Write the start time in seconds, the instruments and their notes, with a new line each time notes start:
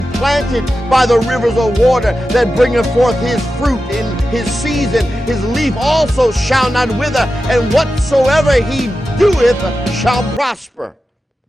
Already playing: analog synth bass F1, ambient pad C#3 F3 A3 F4 G4, twelve-string acoustic guitar A3 C4 F4 C5
0.14 analog synth bass F1, twelve-string acoustic guitar F4, snare, closed hi-hat
0.40 analog synth bass F1, twelve-string acoustic guitar C4
0.67 analog synth bass A#1, ambient pad F3 A#3 C#4, twelve-string acoustic guitar C#4, soft synth lead G5, kick, closed hi-hat
0.94 analog synth bass A#1, twelve-string acoustic guitar C#4
1.21 analog synth bass A#1, twelve-string acoustic guitar F4, soft synth lead F5, snare, closed hi-hat
1.49 analog synth bass C2
1.75 analog synth bass A#1, twelve-string acoustic guitar F4, soft synth lead C#5, kick, closed hi-hat
2.02 analog synth bass A#1, twelve-string acoustic guitar C#4, kick
2.29 analog synth bass A#1, twelve-string acoustic guitar F4, soft synth lead D#5, snare, closed hi-hat
2.56 analog synth bass A#1, twelve-string acoustic guitar C#4
2.83 analog synth bass A#1, twelve-string acoustic guitar C#4, ambient pad G4, soft synth lead F5, closed hi-hat
3.11 analog synth bass A#1, twelve-string acoustic guitar C#4
3.38 analog synth bass A#1, twelve-string acoustic guitar F4, snare, closed hi-hat
3.65 analog synth bass C2, twelve-string acoustic guitar C5, kick
3.92 analog synth bass A#1, twelve-string acoustic guitar F4, closed hi-hat
4.19 analog synth bass A#1, twelve-string acoustic guitar C#4, kick
4.46 analog synth bass A#1, twelve-string acoustic guitar F4, snare, closed hi-hat
4.73 analog synth bass A#1, twelve-string acoustic guitar C#4
5.00 analog synth bass G#1, ambient pad A#2 D#3 G#3 D#4 G#4, twelve-string acoustic guitar A#3, kick, closed hi-hat
5.27 analog synth bass G#1, twelve-string acoustic guitar A#3
5.54 analog synth bass G#1, twelve-string acoustic guitar D#4, snare, closed hi-hat
5.81 analog synth bass A#1, twelve-string acoustic guitar G#4
6.08 analog synth bass G#1, twelve-string acoustic guitar D#4, kick, closed hi-hat
6.35 analog synth bass G#1, twelve-string acoustic guitar A#3, kick
6.62 analog synth bass G#1, twelve-string acoustic guitar D#4, snare, closed hi-hat
6.90 analog synth bass G#1, twelve-string acoustic guitar A#3
7.16 analog synth bass G#1, twelve-string acoustic guitar A#3, ambient pad G5, closed hi-hat
7.43 analog synth bass G#1, twelve-string acoustic guitar A#3
7.70 analog synth bass G#1, twelve-string acoustic guitar D#4, snare, closed hi-hat
7.97 analog synth bass A#1, twelve-string acoustic guitar G#4, kick
8.24 analog synth bass G#1, twelve-string acoustic guitar D#4, closed hi-hat
8.52 analog synth bass G#1, twelve-string acoustic guitar A#3, kick
8.78 analog synth bass G#1, twelve-string acoustic guitar D#4, snare, closed hi-hat
9.05 analog synth bass G#1, twelve-string acoustic guitar A#3
9.32 analog synth bass A#1, clean electric guitar A#2 F3 G#3, ambient pad C#3 G#3 A#3 F4 A#4, twelve-string acoustic guitar F3, soft synth lead C#5, kick, crash
9.36 clean electric guitar C#4 F4
9.59 analog synth bass A#1, twelve-string acoustic guitar A#3
9.86 analog synth bass A#1, twelve-string acoustic guitar C#4, snare, closed hi-hat, tambourine
10.13 analog synth bass C2, twelve-string acoustic guitar G#4